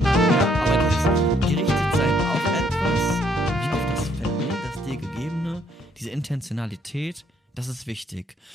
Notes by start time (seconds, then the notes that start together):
Already playing: C2
0.03 G4, closed hi-hat, shekere
0.13 F3 A#3 D#4 A4, kick, open hi-hat, shekere
0.29 F4, snare, closed hi-hat, shekere
0.40 G3 D#4, closed hi-hat, shekere
0.55 kick, shekere
0.65 A#1 F3 A#3 D#4, closed hi-hat, shekere
0.80 D#2 D#3, closed hi-hat, shekere
0.90 closed hi-hat, shekere
1.04 F3 G3 A#3 F4, kick, shekere
1.16 closed hi-hat, shekere
1.30 C2, shekere
1.42 G1 F3, kick, closed hi-hat, shekere
1.56 F3 A#3 D4, muted fingered electric bass stroke, shekere
1.68 G1 G4, snare, closed hi-hat, shekere
1.82 shekere
1.93 G1 D#3 F3 A#3 D4 A#4, closed hi-hat, shekere
2.08 closed hi-hat, shekere
2.19 F3, kick, open hi-hat, shekere
2.34 snare, shekere
2.44 F3 G3 A#3 C4, closed hi-hat, shekere
2.60 kick, shekere
2.69 F1 A#4, closed hi-hat, shekere
2.84 A#1 D#3 F3 A#3 D4, snare, closed hi-hat, shekere
2.96 closed hi-hat, shekere
3.10 F3, kick, shekere
3.21 G4, closed hi-hat, shekere
3.35 G1 F3 A#3 D4, closed hi-hat, shekere
3.46 C2 D#3 F4, kick, closed hi-hat, shekere
3.61 muted fingered electric bass stroke, closed hi-hat, shekere
3.72 C2 D3 F3 A#3 D4, snare, closed hi-hat, shekere
3.87 snare, shekere
3.98 C2 D#3, snare, closed hi-hat, shekere
4.14 closed hi-hat, shekere
4.24 F3 A#3 D4, kick, open hi-hat, shekere
4.39 snare, closed hi-hat, shekere
4.50 G3 A#4, closed hi-hat, shekere
4.65 kick, shekere
4.75 A#1 F3 A#3 F4 G4, closed hi-hat, shekere
4.89 D#2 D#3, closed hi-hat, shekere
5.02 A#4, closed hi-hat, shekere
5.16 F3 G3 A#3 D4, kick, shekere
5.28 closed hi-hat, shekere
5.42 C2, shekere
5.53 G1 F3, kick, closed hi-hat, shekere
5.69 F3 A#3 D4, snare, shekere
5.79 G1 D3, kick, snare, closed hi-hat, shekere
5.95 shekere
6.05 G1 D#3 F3 A#3 D4, closed hi-hat, shekere
6.19 closed hi-hat, shekere
6.31 kick, closed hi-hat, shekere
6.46 snare, shekere
6.56 F3 G3 A#3 D4 A#4, closed hi-hat, shekere
6.71 kick, shekere
6.82 F1 G4, closed hi-hat, shekere
6.96 A#1 D#3 F3 A#3 D4, closed hi-hat, shekere
7.07 A1 A#4, closed hi-hat, shekere
7.22 F3, kick, shekere
7.34 G1, kick, closed hi-hat, shekere
7.47 F3 A#3 D4, closed hi-hat, shekere